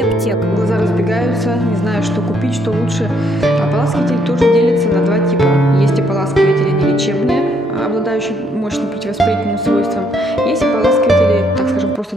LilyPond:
\new Staff \with { instrumentName = "Nylon-string guitar" } { \time 3/4 \key d \minor \tempo 4 = 63 << { a'2~ a'8 r8 | d''4 bes'4 a'4 | g'4 f'4. r8 | f''4 e''16 c''16 d''16 c''16 d''4 | } \\ { \tuplet 3/2 { a,8 f8 f'8 d'8 f8 d'8 a,8 e8 <e cis'>8 } | d8 <f d'>4 <f d'>8 cis8 <g e'>8 | d8 <a d'>4 <a d'>4 <a d'>8 | g,8 <bes d'>4 <bes d'>8 fis,8 <c' d'>8 | } >> }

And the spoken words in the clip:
аптек. Глаза разбегаются, не знаю, что купить, что лучше. Ополаскиватель тоже делится на два типа. Есть ополаскиватели нелечебные, обладающие мощным противовоспалительным свойством. Есть ополаскиватели, так скажем, просто